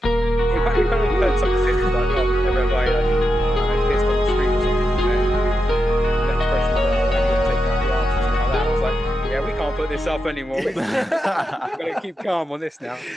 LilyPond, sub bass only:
\new Staff \with { instrumentName = "Sub bass" } { \clef bass \time 4/4 \key ees \dorian \tempo 4 = 85 ees,,8. ees,,8. f,,4 ees,,8 f,,8 f,,8 | ees,,8. ees,,8. f,,4 ees,,8 f,,8 f,,8 | ees,,8. ees,,8. f,,4 ees,,8 f,,8 f,,8 | ees,,8. ees,,8. f,,4 ees,,8 f,,8 f,,8 | }